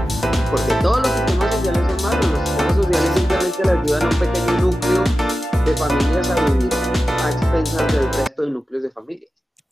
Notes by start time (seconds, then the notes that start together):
Already playing: A1 C4 B4 D5 A5, impact
0.00 G4
0.10 closed hi-hat, open hi-hat
0.18 E5
0.23 A1 C4 E4 G4 B4, closed hi-hat
0.33 kick, snare, closed hi-hat
0.46 closed hi-hat
0.57 closed hi-hat, open hi-hat
0.69 A1 C4 E4 G4 A4, snare, closed hi-hat
0.81 kick, closed hi-hat
0.94 closed hi-hat
1.04 A1 C4 E4 G4 B4, closed hi-hat, open hi-hat
1.17 closed hi-hat
1.28 kick, snare, closed hi-hat
1.41 A1 C4 E4 G4 A4, closed hi-hat
1.52 closed hi-hat, open hi-hat
1.64 closed hi-hat
1.74 D2 C4 D4 F4 A4, kick, closed hi-hat
1.82 D5
1.89 snare
1.97 F4, closed hi-hat, open hi-hat
2.12 D2 C4 D4 F4 B4, closed hi-hat
2.22 kick, snare, closed hi-hat
2.35 closed hi-hat
2.46 closed hi-hat, open hi-hat
2.59 D2 C4 D4 F4 A4, closed hi-hat
2.69 kick, closed hi-hat
2.83 closed hi-hat
2.93 D2 C4 D4 F4 B4, closed hi-hat, open hi-hat
3.06 closed hi-hat
3.16 kick, snare, closed hi-hat
3.30 D2 C4 D4 F4 A4, snare, closed hi-hat
3.40 D4, closed hi-hat, open hi-hat
3.53 A#4, closed hi-hat
3.64 A#1 A#3 D4 F4 A4, kick, closed hi-hat
3.81 F5
3.88 closed hi-hat, open hi-hat
4.01 A#1 A#3 D4 F4 A#4, closed hi-hat
4.11 kick, snare, closed hi-hat
4.24 closed hi-hat
4.34 closed hi-hat, open hi-hat
4.48 A#1 A#3 D4 F4 A4, snare, closed hi-hat
4.59 kick, closed hi-hat
4.72 closed hi-hat
4.82 A#1 A#3 D4 F4 A#4, closed hi-hat, open hi-hat
4.95 closed hi-hat
5.05 kick, snare, closed hi-hat
5.19 A#1 A#3 D4 F4 A4, closed hi-hat
5.29 closed hi-hat, open hi-hat
5.43 B4, closed hi-hat
5.53 B1 B3 D4 F4 A4, kick, closed hi-hat
5.66 snare
5.77 closed hi-hat, open hi-hat
5.90 B1 B3 D4 F4 B4, closed hi-hat
6.00 kick, snare, closed hi-hat
6.13 closed hi-hat
6.24 closed hi-hat, open hi-hat
6.37 B1 B3 D4 F4 A4, closed hi-hat
6.47 kick, closed hi-hat
6.61 closed hi-hat
6.71 B1 B3 D4 F4 B4, closed hi-hat, open hi-hat
6.84 closed hi-hat
6.94 kick, snare, closed hi-hat
7.07 B1 B3 D4 F4 A4, snare, closed hi-hat
7.18 closed hi-hat, open hi-hat
7.31 closed hi-hat
7.42 A1 C4 E4 G4 A4, kick, closed hi-hat
7.49 G4
7.65 closed hi-hat, open hi-hat
7.79 A1 C4 E4 G4 B4, closed hi-hat
7.83 E5
7.89 kick, snare, closed hi-hat
8.02 closed hi-hat
8.13 closed hi-hat, open hi-hat